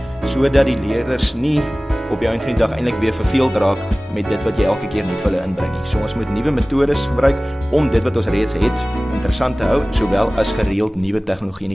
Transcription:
Already playing: analog synth bass B1, grand piano C#4 D#4 E4 G#4 D#5 E5, violin section E4 E5
0.05 floor tom, shaker
0.21 analog synth bass B1, grand piano C#4 D#4 E4 G#4 C#5, hi-hat pedal, open hi-hat, shaker
0.38 shaker
0.55 analog synth bass C#2, grand piano C#3 C#4 D#4 E4 G#4 C#5, kick, hi-hat pedal, open hi-hat, shaker
0.72 shaker
0.89 grand piano C#4 D#4 E4 G#4 D#5, hi-hat pedal, open hi-hat
1.07 shaker
1.22 kick, snare, hi-hat pedal, open hi-hat, shaker
1.40 shaker
1.56 analog synth bass G#1, grand piano C#4 D#4 E4 G#4 D#5, floor tom, hi-hat pedal, open hi-hat, shaker
1.73 floor tom, shaker
1.90 grand piano C#4 D#4 E4 G#4 B4, kick, hi-hat pedal, open hi-hat, shaker
2.07 shaker
2.23 floor tom, hi-hat pedal, open hi-hat, shaker
2.39 grand piano C#4 E4 G#4 D#5 E5, shaker
2.57 analog synth bass D#2, kick, snare, hi-hat pedal, open hi-hat, shaker
2.73 floor tom, shaker
2.89 analog synth bass E1, grand piano C#4 D#4 E4 G#4 B4, hi-hat pedal, open hi-hat, shaker
3.07 shaker
3.23 analog synth bass F#1, grand piano C#4 F#4 A4, violin section F#4 F#5, kick, hi-hat pedal, open hi-hat, shaker
3.41 shaker
3.56 grand piano C#4 F#4 A4, hi-hat pedal, open hi-hat
3.75 violin section E4 E5, shaker
3.91 violin section D#4 D#5, kick, snare, hi-hat pedal, open hi-hat, shaker
4.09 shaker
4.24 analog synth bass C#2, grand piano C#4 F#4 A4, violin section E4 E5, floor tom, hi-hat pedal, open hi-hat, shaker
4.41 floor tom, shaker
4.57 grand piano C#4 F#4 G#4, violin section F#4 F#5, kick, hi-hat pedal, open hi-hat, shaker
4.76 shaker
4.91 violin section E4 E5, floor tom, hi-hat pedal, open hi-hat, shaker
5.08 grand piano C#4 F#4 A4, shaker
5.26 analog synth bass F#2, kick, snare, hi-hat pedal, open hi-hat, shaker
5.43 floor tom, shaker
5.59 analog synth bass E1, grand piano C#4 F#4 B4, hi-hat pedal, open hi-hat, shaker
5.76 shaker
5.92 analog synth bass F#1, grand piano C#4 F#4 A4, kick, hi-hat pedal, open hi-hat, shaker
6.10 shaker
6.26 grand piano C#4 F#4 A4, hi-hat pedal, open hi-hat, shaker
6.45 shaker
6.60 kick, snare, hi-hat pedal, open hi-hat, shaker
6.78 shaker
6.93 analog synth bass C#2, grand piano C#4 F#4 B4, floor tom, hi-hat pedal, open hi-hat, shaker
7.10 floor tom, shaker
7.26 grand piano C#4 F#4 A4, kick, hi-hat pedal, open hi-hat, shaker
7.45 shaker
7.61 floor tom, hi-hat pedal, open hi-hat, shaker
7.77 grand piano C#4 F#4 A4, shaker
7.94 analog synth bass F#2, kick, snare, hi-hat pedal, open hi-hat, shaker
8.11 floor tom, shaker
8.27 analog synth bass A1, grand piano C#4 F#4 G#4, hi-hat pedal, open hi-hat, shaker
8.44 shaker
8.61 analog synth bass B1, grand piano B2 A3 B3 D#4 F#4 B4, violin section F#4 F#5, kick, hi-hat pedal, open hi-hat, shaker
8.79 shaker
8.94 grand piano A3 B3 D#4 F#4 B4, hi-hat pedal, open hi-hat
9.12 violin section E4 E5, shaker
9.28 violin section D#4 D#5, kick, snare, hi-hat pedal, open hi-hat, shaker
9.46 shaker
9.61 analog synth bass F#1, grand piano A3 B3 D#4 F#4 B4, violin section E4 E5, floor tom, hi-hat pedal, open hi-hat, shaker
9.79 floor tom, shaker
9.95 grand piano A3 B3 D#4 F#4 B4, violin section F#4 F#5, kick, hi-hat pedal, open hi-hat, shaker
10.13 shaker
10.29 violin section D#4 D#5, floor tom, hi-hat pedal, open hi-hat, shaker
10.45 grand piano A3 B3 D#4 F#4 A4, shaker
10.63 analog synth bass A1, kick, snare, hi-hat pedal, open hi-hat, shaker

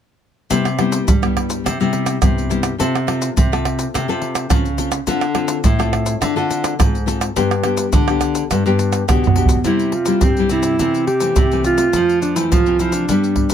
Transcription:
0.50 nylon-string guitar C3 G3 B3 E4, pandeiro, maracas, surdo
0.65 pandeiro, tamborim, maracas
0.78 nylon-string guitar G3 B3 E4, pandeiro, tamborim
0.92 pandeiro, maracas
1.07 nylon-string guitar G2 G3, pandeiro, maracas, surdo
1.22 nylon-string guitar G3 B3 E4, pandeiro, tamborim, maracas
1.37 pandeiro, tamborim
1.50 pandeiro, maracas
1.64 nylon-string guitar C3, pandeiro, tamborim, maracas, surdo
1.80 nylon-string guitar C3 G3 B3 E4, pandeiro, maracas
1.93 pandeiro
2.06 pandeiro, tamborim, maracas
2.22 nylon-string guitar G2 C3 G3 B3 E4, pandeiro, tamborim, maracas, surdo
2.38 pandeiro, maracas
2.49 nylon-string guitar G3 B3 E4, pandeiro, maracas
2.63 pandeiro, tamborim, maracas
2.78 nylon-string guitar C3 C4 F4 A4, pandeiro, maracas, surdo
2.95 pandeiro, tamborim, maracas
3.07 nylon-string guitar C4 F4 A4, pandeiro, tamborim
3.22 pandeiro, maracas
3.36 nylon-string guitar C3, pandeiro, maracas, surdo
3.52 nylon-string guitar C4 F4 A4, pandeiro, tamborim, maracas
3.65 pandeiro, tamborim
3.79 pandeiro, maracas
3.94 nylon-string guitar C3, pandeiro, tamborim, maracas, surdo
4.08 nylon-string guitar C3 C4 F4 A4, pandeiro, maracas
4.22 pandeiro
4.35 pandeiro, tamborim, maracas
4.50 nylon-string guitar C#3 C4 F4 A4, pandeiro, tamborim, maracas, surdo
4.65 pandeiro, maracas
4.78 nylon-string guitar C4 F4 A4, pandeiro, maracas
4.92 pandeiro, tamborim, maracas
5.07 nylon-string guitar D3 C4 F4 A4, pandeiro, maracas, surdo
5.21 pandeiro, tamborim, maracas
5.34 nylon-string guitar C4 F4 A4, pandeiro, tamborim
5.48 pandeiro, maracas
5.64 nylon-string guitar A2, pandeiro, maracas, surdo
5.79 nylon-string guitar C4 F4 A4, pandeiro, tamborim, maracas
5.93 pandeiro, tamborim
6.06 pandeiro, maracas
6.21 nylon-string guitar D3, pandeiro, tamborim, maracas, surdo
6.36 nylon-string guitar D3 C4 F4 A4, pandeiro, maracas
6.50 pandeiro, maracas
6.64 pandeiro, tamborim, maracas
6.79 nylon-string guitar G#2 C4 F4 A4, pandeiro, tamborim, maracas, surdo
6.95 pandeiro, maracas
7.06 nylon-string guitar C4 F4 A4, pandeiro, maracas
7.21 pandeiro, tamborim, maracas
7.36 nylon-string guitar G2 G3 B3 D4 G4, pandeiro, maracas, surdo
7.51 pandeiro, tamborim, maracas
7.63 nylon-string guitar B3 D4 G4, pandeiro, tamborim
7.77 pandeiro, maracas
7.93 nylon-string guitar D3, pandeiro, maracas, surdo
8.08 nylon-string guitar B3 D4 G4, pandeiro, tamborim, maracas
8.21 pandeiro, tamborim, maracas
8.35 pandeiro, maracas
8.51 nylon-string guitar G2 G3, pandeiro, tamborim, maracas, surdo
8.66 nylon-string guitar G2 B3 D4 G4, pandeiro, maracas
8.79 pandeiro, maracas
8.92 pandeiro, tamborim, maracas
9.08 nylon-string guitar B2 D3 B3 D4 G4, pandeiro, tamborim, maracas, surdo
9.24 surdo, pandeiro, maracas
9.36 nylon-string guitar B3 D4 G4, pandeiro
9.45 pandeiro, maracas, surdo
9.55 surdo
9.64 nylon-string guitar C3 G3 C4 E4, alto saxophone E4, pandeiro, maracas, surdo
9.79 pandeiro, maracas
9.92 alto saxophone F4, pandeiro
10.06 nylon-string guitar G3 C4 E4, pandeiro, maracas
10.21 nylon-string guitar G2 C4, alto saxophone G4, pandeiro, maracas, surdo
10.37 nylon-string guitar G3 C4 E4, pandeiro, maracas
10.49 nylon-string guitar C3, alto saxophone E4, pandeiro, maracas
10.63 pandeiro, maracas
10.79 nylon-string guitar C3 E3 A3 C4, pandeiro, maracas, surdo
10.94 pandeiro, maracas
11.07 alto saxophone G4, pandeiro
11.20 nylon-string guitar E3 A3 C4, pandeiro, maracas
11.36 nylon-string guitar C3, pandeiro, maracas, surdo
11.51 nylon-string guitar E3 A3 C4, pandeiro, maracas
11.64 alto saxophone F4, pandeiro, maracas
11.77 nylon-string guitar A3 C4, pandeiro, maracas
11.93 nylon-string guitar F2 F3, pandeiro, maracas, surdo
12.09 pandeiro, maracas
12.22 alto saxophone D4, pandeiro, maracas
12.36 nylon-string guitar E3 A3 C4, alto saxophone E4, pandeiro, maracas
12.52 nylon-string guitar C3 F3, alto saxophone F4, pandeiro, maracas, surdo
12.66 nylon-string guitar E3 A3 C4, pandeiro, maracas
12.79 nylon-string guitar F3, alto saxophone E4, pandeiro, maracas
12.92 alto saxophone D4, pandeiro, maracas
13.09 nylon-string guitar G2 G3 B3 D4, pandeiro, maracas, surdo
13.24 pandeiro, maracas
13.36 pandeiro, surdo
13.50 pandeiro, maracas

